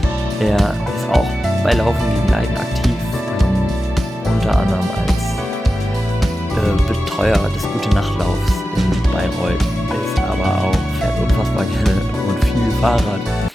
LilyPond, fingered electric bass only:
\new Staff \with { instrumentName = "Fingered electric bass" } { \clef bass \time 4/4 \key b \minor \tempo 4 = 106 b,,8 r16 b,,16 a,,8 r8 b,,8 fis,8 d,8 ais,,8 | b,,8 r16 b,,16 a,,8 r8 b,,8 b,,8 r8 a,,8~ | a,,8 r16 a,,16 a,,8 r8 g,,8 a,,8 e,8 e,,8 | e,,8 r16 e,,16 fis,,8 r8 g,,8 g,,8 r8 ais,,8 |
b,,8 r16 b,,16 a,,8 r8 b,,8 fis,8 d,8 ais,,8 | b,,8 r16 b,,16 a,,8 r8 b,,8 b,,8 r8 a,,8 | }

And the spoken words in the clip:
Er ist auch bei Laufen gegen Leiden aktiv, ähm, unter anderem als äh, Betreuer des Gute Nachtlaufs in Bayreuth, ist aber auch, fährt unfassbar gerne und viel Fahrrad